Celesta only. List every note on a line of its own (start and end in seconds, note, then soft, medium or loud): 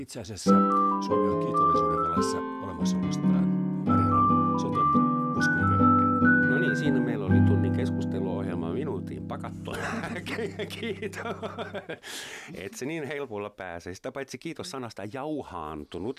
0.48 0.69 E6 medium
0.70 0.88 D6 medium
0.91 1.11 B5 medium
1.12 1.50 C6 medium
1.54 1.93 D6 medium
1.97 2.18 E6 medium
2.17 3.40 C6 medium
3.89 4.10 E6 medium
4.11 4.50 D6 medium
4.54 4.72 B5 medium
4.75 5.39 D6 medium
5.40 5.60 F#6 medium
5.63 5.82 E6 medium
5.83 6.25 E6 medium
6.25 6.67 F#6 medium
6.68 7.06 G6 medium
7.31 11.72 G6 medium